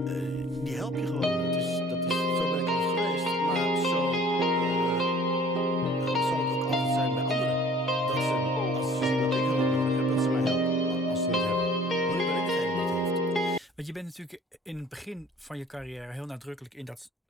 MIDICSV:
0, 0, Header, 1, 3, 480
1, 0, Start_track
1, 0, Tempo, 576923
1, 1024, Time_signature, 4, 2, 24, 8
1, 11297, End_track
2, 0, Start_track
2, 0, Title_t, "Clean electric guitar"
2, 0, Program_c, 0, 27
2, 1026, Note_on_c, 0, 75, 105
2, 1750, Note_off_c, 0, 75, 0
2, 1753, Note_on_c, 0, 72, 114
2, 2229, Note_off_c, 0, 72, 0
2, 2232, Note_on_c, 0, 70, 90
2, 2474, Note_on_c, 0, 68, 84
2, 2475, Note_off_c, 0, 70, 0
2, 2716, Note_off_c, 0, 68, 0
2, 2716, Note_on_c, 0, 70, 89
2, 2957, Note_off_c, 0, 70, 0
2, 2959, Note_on_c, 0, 68, 92
2, 3175, Note_off_c, 0, 68, 0
2, 3199, Note_on_c, 0, 72, 91
2, 3415, Note_off_c, 0, 72, 0
2, 3439, Note_on_c, 0, 68, 91
2, 3676, Note_on_c, 0, 70, 99
2, 3678, Note_off_c, 0, 68, 0
2, 4156, Note_off_c, 0, 70, 0
2, 4160, Note_on_c, 0, 72, 87
2, 4599, Note_off_c, 0, 72, 0
2, 5053, Note_on_c, 0, 72, 66
2, 5107, Note_off_c, 0, 72, 0
2, 5119, Note_on_c, 0, 70, 93
2, 5595, Note_off_c, 0, 70, 0
2, 5598, Note_on_c, 0, 77, 118
2, 6038, Note_off_c, 0, 77, 0
2, 6078, Note_on_c, 0, 75, 105
2, 6554, Note_off_c, 0, 75, 0
2, 6557, Note_on_c, 0, 72, 95
2, 6794, Note_on_c, 0, 70, 82
2, 6798, Note_off_c, 0, 72, 0
2, 7236, Note_off_c, 0, 70, 0
2, 7514, Note_on_c, 0, 70, 99
2, 7732, Note_off_c, 0, 70, 0
2, 7756, Note_on_c, 0, 72, 106
2, 8436, Note_off_c, 0, 72, 0
2, 8710, Note_on_c, 0, 75, 107
2, 9430, Note_off_c, 0, 75, 0
2, 9433, Note_on_c, 0, 72, 108
2, 9875, Note_off_c, 0, 72, 0
2, 9909, Note_on_c, 0, 70, 94
2, 10130, Note_off_c, 0, 70, 0
2, 10149, Note_on_c, 0, 68, 81
2, 10370, Note_off_c, 0, 68, 0
2, 10392, Note_on_c, 0, 70, 96
2, 11110, Note_off_c, 0, 70, 0
2, 11113, Note_on_c, 0, 68, 90
2, 11297, Note_off_c, 0, 68, 0
2, 11297, End_track
3, 0, Start_track
3, 0, Title_t, "Tine electric piano"
3, 0, Program_c, 1, 4
3, 0, Control_c, 1, 64, 127
3, 0, Note_on_c, 1, 48, 81
3, 0, Note_on_c, 1, 60, 76
3, 0, Note_on_c, 1, 62, 76
3, 0, Note_on_c, 1, 63, 72
3, 0, Note_on_c, 1, 70, 90
3, 775, Note_off_c, 1, 48, 0
3, 775, Note_on_c, 1, 48, 73
3, 779, Note_off_c, 1, 60, 0
3, 779, Note_on_c, 1, 60, 66
3, 783, Note_off_c, 1, 62, 0
3, 783, Note_on_c, 1, 62, 67
3, 789, Note_off_c, 1, 63, 0
3, 789, Note_on_c, 1, 63, 68
3, 791, Note_off_c, 1, 70, 0
3, 791, Note_on_c, 1, 70, 79
3, 992, Note_off_c, 1, 48, 0
3, 994, Note_off_c, 1, 60, 0
3, 995, Note_off_c, 1, 62, 0
3, 999, Note_off_c, 1, 63, 0
3, 1000, Note_off_c, 1, 70, 0
3, 1006, Note_on_c, 1, 53, 74
3, 1012, Note_on_c, 1, 60, 70
3, 1021, Note_on_c, 1, 67, 70
3, 1032, Note_on_c, 1, 68, 70
3, 1034, Control_c, 1, 64, 0
3, 1040, Note_on_c, 1, 75, 86
3, 1159, Control_c, 1, 64, 127
3, 1707, Note_off_c, 1, 53, 0
3, 1710, Note_off_c, 1, 60, 0
3, 1715, Note_off_c, 1, 67, 0
3, 1720, Note_off_c, 1, 68, 0
3, 1724, Note_off_c, 1, 75, 0
3, 1727, Note_on_c, 1, 53, 76
3, 1736, Note_on_c, 1, 60, 68
3, 1746, Note_on_c, 1, 67, 68
3, 1754, Note_on_c, 1, 68, 68
3, 1763, Note_on_c, 1, 75, 86
3, 2908, Note_off_c, 1, 53, 0
3, 2912, Note_off_c, 1, 60, 0
3, 2917, Note_off_c, 1, 67, 0
3, 2921, Note_off_c, 1, 68, 0
3, 2924, Note_on_c, 1, 53, 75
3, 2926, Note_off_c, 1, 75, 0
3, 2933, Note_on_c, 1, 60, 75
3, 2942, Note_on_c, 1, 67, 75
3, 2952, Note_on_c, 1, 68, 75
3, 2959, Note_on_c, 1, 75, 84
3, 3626, Note_off_c, 1, 53, 0
3, 3631, Note_off_c, 1, 60, 0
3, 3635, Note_off_c, 1, 67, 0
3, 3640, Note_off_c, 1, 68, 0
3, 3644, Note_off_c, 1, 75, 0
3, 3650, Note_on_c, 1, 53, 94
3, 3655, Note_on_c, 1, 60, 85
3, 3659, Note_on_c, 1, 67, 81
3, 3664, Note_on_c, 1, 68, 80
3, 3668, Note_on_c, 1, 75, 99
3, 3819, Note_off_c, 1, 53, 0
3, 3821, Note_off_c, 1, 60, 0
3, 3823, Note_off_c, 1, 67, 0
3, 3825, Note_off_c, 1, 68, 0
3, 3828, Note_off_c, 1, 75, 0
3, 4614, Note_on_c, 1, 53, 77
3, 4619, Note_on_c, 1, 60, 76
3, 4623, Note_on_c, 1, 67, 73
3, 4627, Note_on_c, 1, 68, 74
3, 4630, Note_on_c, 1, 75, 95
3, 4831, Note_off_c, 1, 53, 0
3, 4834, Note_off_c, 1, 60, 0
3, 4836, Note_off_c, 1, 67, 0
3, 4838, Note_off_c, 1, 68, 0
3, 4839, Note_off_c, 1, 75, 0
3, 4843, Note_on_c, 1, 48, 78
3, 4851, Note_on_c, 1, 60, 71
3, 4860, Note_on_c, 1, 63, 67
3, 4868, Note_on_c, 1, 70, 66
3, 4875, Control_c, 1, 64, 0
3, 4878, Note_on_c, 1, 74, 87
3, 5021, Control_c, 1, 64, 127
3, 5546, Note_off_c, 1, 48, 0
3, 5550, Note_off_c, 1, 60, 0
3, 5554, Note_off_c, 1, 63, 0
3, 5558, Note_off_c, 1, 70, 0
3, 5563, Note_off_c, 1, 74, 0
3, 5566, Note_on_c, 1, 48, 74
3, 5575, Note_on_c, 1, 60, 70
3, 5586, Note_on_c, 1, 63, 72
3, 5594, Note_on_c, 1, 70, 72
3, 5602, Note_on_c, 1, 75, 82
3, 6747, Note_off_c, 1, 48, 0
3, 6752, Note_off_c, 1, 60, 0
3, 6757, Note_off_c, 1, 63, 0
3, 6761, Note_off_c, 1, 70, 0
3, 6765, Note_off_c, 1, 75, 0
3, 6769, Note_on_c, 1, 48, 82
3, 6777, Note_on_c, 1, 60, 74
3, 6786, Note_on_c, 1, 63, 71
3, 6796, Note_on_c, 1, 70, 68
3, 6805, Note_on_c, 1, 74, 90
3, 7469, Note_off_c, 1, 48, 0
3, 7473, Note_off_c, 1, 60, 0
3, 7477, Note_off_c, 1, 63, 0
3, 7482, Note_off_c, 1, 70, 0
3, 7486, Note_off_c, 1, 74, 0
3, 7497, Note_on_c, 1, 48, 90
3, 7502, Note_on_c, 1, 60, 86
3, 7506, Note_on_c, 1, 63, 89
3, 7511, Note_on_c, 1, 70, 83
3, 7515, Note_on_c, 1, 74, 99
3, 7662, Note_off_c, 1, 48, 0
3, 7665, Note_off_c, 1, 60, 0
3, 7666, Note_off_c, 1, 63, 0
3, 7669, Note_off_c, 1, 70, 0
3, 7671, Note_off_c, 1, 74, 0
3, 7975, Note_on_c, 1, 48, 104
3, 7980, Note_on_c, 1, 60, 89
3, 7984, Note_on_c, 1, 63, 92
3, 7988, Note_on_c, 1, 70, 87
3, 7993, Note_on_c, 1, 74, 108
3, 8431, Note_off_c, 1, 48, 0
3, 8434, Note_off_c, 1, 60, 0
3, 8436, Note_off_c, 1, 63, 0
3, 8438, Note_off_c, 1, 70, 0
3, 8441, Note_off_c, 1, 74, 0
3, 8453, Note_on_c, 1, 48, 96
3, 8459, Note_on_c, 1, 60, 84
3, 8462, Note_on_c, 1, 63, 80
3, 8467, Note_on_c, 1, 70, 80
3, 8473, Note_on_c, 1, 74, 103
3, 8671, Note_off_c, 1, 48, 0
3, 8674, Note_off_c, 1, 60, 0
3, 8675, Note_off_c, 1, 63, 0
3, 8678, Note_off_c, 1, 70, 0
3, 8681, Note_off_c, 1, 74, 0
3, 8688, Note_on_c, 1, 53, 72
3, 8696, Note_on_c, 1, 60, 68
3, 8705, Note_on_c, 1, 67, 66
3, 8714, Control_c, 1, 64, 0
3, 8714, Note_on_c, 1, 68, 69
3, 8723, Note_on_c, 1, 75, 84
3, 8845, Control_c, 1, 64, 127
3, 9388, Note_off_c, 1, 53, 0
3, 9392, Note_off_c, 1, 60, 0
3, 9397, Note_off_c, 1, 67, 0
3, 9401, Note_off_c, 1, 68, 0
3, 9405, Note_on_c, 1, 53, 80
3, 9406, Note_off_c, 1, 75, 0
3, 9416, Note_on_c, 1, 60, 68
3, 9425, Note_on_c, 1, 67, 69
3, 9433, Note_on_c, 1, 68, 72
3, 9442, Note_on_c, 1, 75, 84
3, 10587, Note_off_c, 1, 53, 0
3, 10592, Note_off_c, 1, 60, 0
3, 10597, Note_off_c, 1, 67, 0
3, 10601, Note_off_c, 1, 68, 0
3, 10605, Note_off_c, 1, 75, 0
3, 10606, Note_on_c, 1, 53, 77
3, 10617, Note_on_c, 1, 60, 75
3, 10624, Note_on_c, 1, 67, 77
3, 10633, Note_on_c, 1, 68, 74
3, 10641, Note_on_c, 1, 75, 89
3, 11297, Note_off_c, 1, 53, 0
3, 11297, Note_off_c, 1, 60, 0
3, 11297, Note_off_c, 1, 67, 0
3, 11297, Note_off_c, 1, 68, 0
3, 11297, Note_off_c, 1, 75, 0
3, 11297, End_track
0, 0, End_of_file